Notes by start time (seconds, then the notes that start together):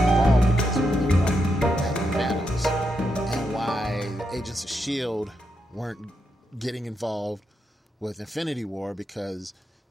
Already playing: A#1 F3 G3 D4
0.07 G5, high bongo, high conga, maracas
0.24 A#1, high bongo, low bongo, high conga, high timbale, low timbale, maracas
0.42 high bongo, high conga, high timbale, maracas
0.58 high bongo, high conga, high timbale, claves, maracas
0.75 D3 G#3 C4, high conga, high timbale, maracas
0.93 high bongo, high conga, low timbale, maracas
1.10 F2, high bongo, high conga, high timbale, claves, maracas
1.27 high bongo, high conga, high timbale, maracas
1.44 high bongo, high conga, high timbale, maracas
1.61 D#2 A#4 D5 F5 A#5, high bongo, low bongo, low conga, high timbale, low timbale, claves, maracas
1.78 high bongo, low conga, maracas
1.95 F3 G3 D4, high bongo, high conga, high timbale, maracas
2.12 G4 D5 D#5 G5, high conga, high timbale, claves, maracas
2.29 high bongo, high conga, low timbale, maracas
2.47 A#1, high bongo, high conga, high timbale, maracas
2.64 A#4 D#5 G5 A#5, high bongo, high conga, high timbale, claves, maracas
2.82 high bongo, high conga, maracas
2.98 A#1, high bongo, low bongo, high conga, high timbale, low timbale, maracas
3.15 G4 D5 D#5 G5, high bongo, high conga, high timbale, maracas
3.32 D3 G#3 C4, high bongo, high conga, high timbale, claves, maracas
3.50 high conga, high timbale, maracas
3.67 D5 G#5 A#5 D6, high bongo, high conga, low timbale, maracas
3.84 A#2, high bongo, high conga, high timbale, claves, maracas
4.01 high bongo, high conga, high timbale, maracas
4.19 F2 A#4 D5 F5 A#5, high bongo, high conga, high timbale, maracas
4.36 D#2, high bongo, low bongo, high conga, high timbale, low timbale, claves, maracas
4.53 high bongo, high conga, maracas
4.70 F3 G3 D4, high bongo, high conga, high timbale, maracas
4.87 high conga, high timbale, claves, maracas
5.04 high bongo, high conga, low timbale, maracas
5.22 D#2 C6, high bongo, high conga, high timbale, maracas
5.39 A#5, high bongo, high conga, high timbale, claves, maracas
5.57 G#5, high bongo, high conga, maracas
5.74 A#1 C6, high bongo, low bongo, high conga, high timbale, low timbale, maracas
5.91 C#6, high bongo, high conga, high timbale, maracas
6.08 D3 G#3 C4 D6, high bongo, high conga, high timbale, claves, maracas
6.20 high conga
6.26 high timbale, maracas
6.31 high conga
6.43 high bongo, low conga, low timbale, maracas
6.60 A#2 C6, high bongo, high timbale, claves, maracas
6.66 low conga
6.77 A#5, high bongo, low conga, high timbale, maracas
6.95 high bongo, high timbale, maracas
7.00 low conga
7.11 A#2, high bongo, low bongo, low conga, low timbale, claves, maracas
7.24 low conga
7.30 high bongo, low timbale, maracas
7.35 low conga